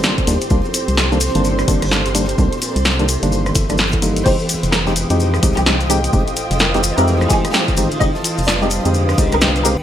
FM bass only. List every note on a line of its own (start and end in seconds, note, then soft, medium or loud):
0.27 0.38 D#2 medium
0.51 0.62 C2 loud
0.88 1.30 C2 loud
1.35 1.65 G1 medium
1.68 1.79 G1 medium
1.82 2.35 G1 medium
2.38 2.49 C2 loud
2.76 3.17 C2 loud
3.23 3.52 G1 medium
3.55 4.22 G1 loud
4.26 4.37 F1 loud
4.63 5.05 F1 loud
5.10 5.39 F2 medium
5.43 5.54 C2 medium
5.57 6.10 C2 medium
6.13 6.24 F1 loud
6.51 6.92 F1 loud
6.98 7.27 F2 medium
7.78 7.88 G#1 medium
8.01 8.12 F1 loud
8.39 8.80 F1 loud
8.86 9.15 F2 medium
9.18 9.29 C2 medium
9.32 9.77 C2 medium